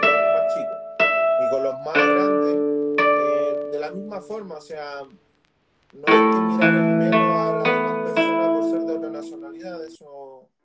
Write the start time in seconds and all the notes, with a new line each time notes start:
Already playing: A4 D5
0.03 E5
1.00 E5
1.95 D3 D5
2.98 D5
6.07 A2 A4
6.61 E3
7.12 A3
7.65 B3
8.16 E4